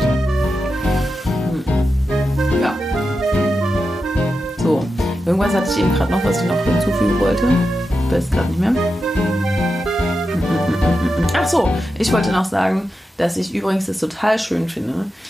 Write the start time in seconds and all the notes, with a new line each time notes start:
Already playing: G4 D#5
0.00 C2 C3 G3 A#3 D#4 G4
0.26 F#4 D5
0.41 G#1 D#3 F#3 C4 D#4 G#4
0.68 D#4 C5
0.83 F#1 D#3 F#3 C4 D#4 G#4
1.09 muted upright bass stroke
1.25 A#1 D#3 F#3 C4 D#4 G#4
1.51 muted upright bass stroke
1.66 C2 D#3 F#3 C4 D#4 G#4
2.08 C#2 C#3 G#3 C4 F4 G#4 D#5
2.37 D#4 C5
2.50 D#2 C#3 G#3 C4 F4 G#4
2.80 A#4 G5
2.91 G#2 C#3 G#3 C4 F4 G#4 F5
3.17 G#4, muted upright bass stroke
3.22 D#5
3.32 G2 C#3 G#3 C4 F4 G#4
3.61 F4 D5
3.74 F2 F3 C4 D#4 G#4
4.01 D#4 C5, muted upright bass stroke
4.15 C3 F3 C4 D#4 G#4
4.43 muted upright bass stroke
4.57 A#2 F3 G#3 D4 F4 A#4
4.98 F2 F3 G#3 D4 F4 A#4
5.40 D#2 D#3 G3 A#3 D4 G4 D5
5.67 D4 A#4, muted upright bass stroke
5.82 C2 D#3 G3 A#3 D4 G4
6.08 A#4 G5, muted upright bass stroke
6.22 A#1 D#3 G3 A#3 D4 G4 A#4 F5
6.49 G4 D#5
6.65 G#1 D#3 G3 A#3 D4 G4
6.91 F4 D5
7.07 G1 C#3 F3 A#3 F4 G4
7.33 F4 C#5
7.48 A#1 C#3 F3 A#3 F4 G4
7.90 C2 C3 G3 A#3 E4 G4
8.31 E2 C3 G3 A#3 E4 G4
8.73 F2 F3 C4 D#4 G#4 D#5
9.00 D#4 C5, muted upright bass stroke
9.15 G2 F3 C4 D#4 G#4
9.44 C5 G5
9.57 D#2 F3 C4 D#4 G#4
9.83 G#4 F5, muted upright bass stroke
9.99 F2 F3 C4 D#4 G#4
10.28 G4 D#5
10.40 G2 D3 F3 B3 D4 F4 G4 D5
10.81 D#2 D3 F3 B3 D4 G4
11.22 F2 D3 F3 B3 D4 G4
11.64 D2 D3 F3 B3 D4 G4
12.06 G1 D3 F3 A#3 D4 G4 G5